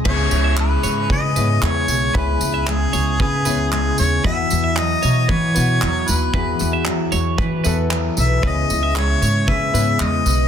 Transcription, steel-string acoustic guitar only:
\new Staff \with { instrumentName = "Steel-string acoustic guitar" } { \clef bass \time 4/4 \key cis \minor \tempo 4 = 115 cis8 e'8 gis4 cis8 b8 gis8 gis'8 | cis8 e'8 gis4 cis8 b8 gis8 gis'8 | e8 e'8 fis4 e8 b8 fis8 b'8 | e8 e'8 fis4 e8 b8 fis8 b'8 |
cis8 e'8 gis4 cis8 b8 gis8 b'8 | }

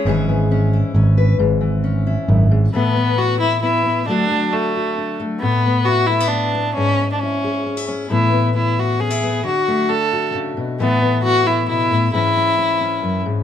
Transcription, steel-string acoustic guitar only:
\new Staff \with { instrumentName = "Steel-string acoustic guitar" } { \time 3/4 \key cis \phrygian \tempo 4 = 134 << { <e cis' e' gis'>4 cis'8 e'8 cis'8 b'8 | r4 cis'8 e'4. | <e b e' a'>8 b8 e'8 b8 b8 b8 | <fis a d' fis'>8 a8 d'8 fis'8 d'8 a8~ |
a8 b8 e'8 a16 b16 e'8 b8 | r8 cis'8 e'8 gis'8 cis'16 e'16 cis'8 | <e b>8 b8 b8 e'8 cis'16 e'16 b8 | r8 a8 d'8 fis'4. |
<e b e' a'>8 b8 e'8 b4. | <e cis'>8 cis'8 cis'8 cis'4. | } \\ { gis,8 e2~ e8 | gis,8 e4. fis,8 gis,8 | a,2. | d2. |
a,2. | gis,2. | a,2. | d2 cis8 b,8 |
a,2 b,8 a,8 | gis,2 fis,8 gis,8 | } >> }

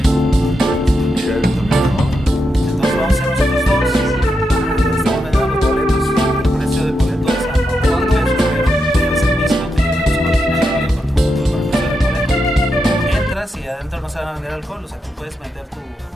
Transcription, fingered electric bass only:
\new Staff \with { instrumentName = "Fingered electric bass" } { \clef bass \time 4/4 \key d \dorian \tempo 4 = 108 d,8 a,,8 r8 d,8 r8 b,,8 c,8 cis,8 | d,8 a,,8 r8 c,4 b,,8 c,8 gis,,8 | a,,8 e,8 r8 c,8 r8 d,8 cis,8 d,8~ | d,8 a,,8 r8 f,,4 b,,8 a,,8 ees,8 |
e,8 b,,8 r8 e,8 d,16 e,16 r16 e,16 r16 d,16 c,16 cis,16 | d,8 a,,8 c,8 b,,4 c,8 a,,8 gis,,8 | }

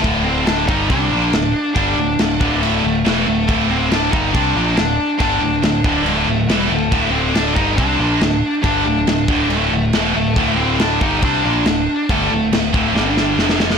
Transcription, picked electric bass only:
\new Staff \with { instrumentName = "Picked electric bass" } { \clef bass \time 4/4 \key d \minor \tempo 4 = 139 d,,4. g,,8 c,8 bes,,8 d,,8 r8 | g,,8 d,,8 d,,8 d,,4 d,,8 e,,8 d,,8 | d,,4. g,,8 c,8 bes,,8 d,,8 r8 | g,,8 d,,8 d,,8 d,,4 d,,8 e,,8 d,,8 |
r4. g,,8 c,8 bes,,8 d,,8 r8 | g,,8 d,,8 d,,8 r4 d,,8 e,,8 d,,8 | d,,4. g,,8 c,8 bes,,8 d,,8 r8 | g,,8 d,,8 d,,8 d,,8 g,,4 f,,4 | }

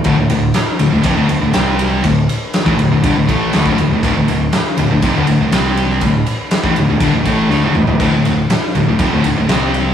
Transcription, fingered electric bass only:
\new Staff \with { instrumentName = "Fingered electric bass" } { \clef bass \time 4/4 \key c \lydian \tempo 4 = 121 d,,16 d,,16 d,,8 r8 d,,16 d,,16 f,,16 d,,16 d,,16 d,,16 c,4 | d,,8 r8. a,,16 d,,16 d,,16 g,,16 d,,16 a,,8 d,16 d,,16 d,,16 d,,16 | d,,16 d,,16 d,,8 r8 d,,16 d,,16 f,,16 d,,16 d,,16 d,,16 c,4 | d,,8 r8. a,,16 d,,16 d,,16 g,,16 d,,16 a,,8 d,16 d,,16 d,,16 d,,16 |
d,,16 d,,16 d,,8 r8 d,,16 d,,16 f,,16 d,,16 d,,16 d,,16 c,4 | }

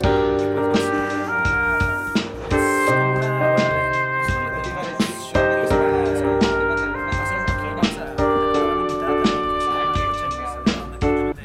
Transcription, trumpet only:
\new Staff \with { instrumentName = "Trumpet" } { \time 4/4 \key g \minor \tempo 4 = 85 r4 g'8. bes'4~ bes'16 r8 c''8~ | c''8 c''2. r8 | r4 bes'8. c''4~ c''16 r8 d''8~ | d''8 d''2. r8 | }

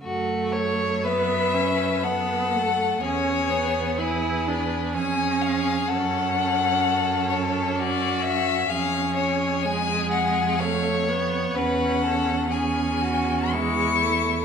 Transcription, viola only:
\new Staff \with { instrumentName = "Viola" } { \time 3/4 \key fis \minor \tempo 4 = 63 a4 b8 cis'8 b8 a8 | cis'8 b8 e'8 d'8 cis'4 | cis'2. | cis'4 gis4 a8 b8 |
cis'4 cis'4 gis8 a8 | }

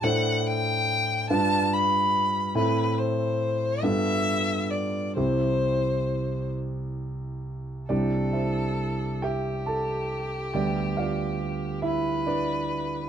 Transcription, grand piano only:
\new Staff \with { instrumentName = "Grand piano" } { \time 6/8 \key c \major \tempo 4. = 46 << { r2. | r2. | r2. | <d' g' d''>8 <e' c'' e''>4 <g' e'' g''>8 <a' a''>4 |
<g' d'' g''>8 <f' d'' f''>4 <e' e''>8 <d' b' d''>4 | } \\ { <a, d' a' c''>4. <g, d' f' b'>4. | <a, c' e' a'>4. <g, b f' a'>4. | <c, c' e' g'>2. | <c, g c' e'>2. |
<d, g b d'>2. | } >> }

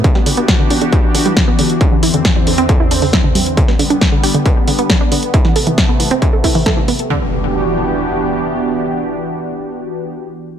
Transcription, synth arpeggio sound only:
\new Staff \with { instrumentName = "Synth arpeggio sound" } { \clef bass \time 4/4 \key e \minor \tempo 4 = 136 d16 g16 d16 b16 r16 d16 d'16 d16 e'16 r16 d16 g16 d16 b16 d16 r16 | d'16 d16 e'16 d16 r16 g16 d16 c'16 d16 e'16 d'16 d16 e'16 d16 g16 r16 | d16 b16 d16 d'16 r16 d16 g'16 d16 b'16 r16 d16 b16 d16 d'16 d16 r16 | e'16 e16 a'16 e16 r16 b16 e16 c'16 e16 a'16 e'16 e16 a'16 e16 b16 r16 |
d8 r2. r8 | r1 | }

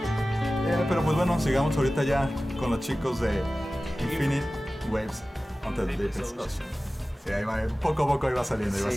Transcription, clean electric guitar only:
\new Staff \with { instrumentName = "Clean electric guitar" } { \time 4/4 \key e \dorian \tempo 4 = 84 a,8 cis'8 e'8 a8 cis'8 a'8 cis'8 a'8 | e,8 g8 b8 e8 g8 e'8 g8 e'8 | b,8 d'8 fis'8 b8 d'8 b'8 d'8 b'8 | }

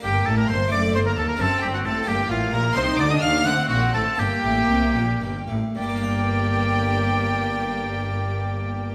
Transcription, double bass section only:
\new Staff \with { instrumentName = "Double bass section" } { \clef bass \time 6/8 \key g \minor \tempo 4. = 80 g,,8 a,,8 g,,8 fis,,8 g,,8 ees,8 | fis,,8 g,,8 a,,8 g,,8 a,,8 bes,,8 | c,8 d,8 ees,8 d,8 bes,,8 a,,8 | g,,8 a,,8 c,8 bes,,8 g,,8 a,,8 |
g,,2.~ | g,,2. | }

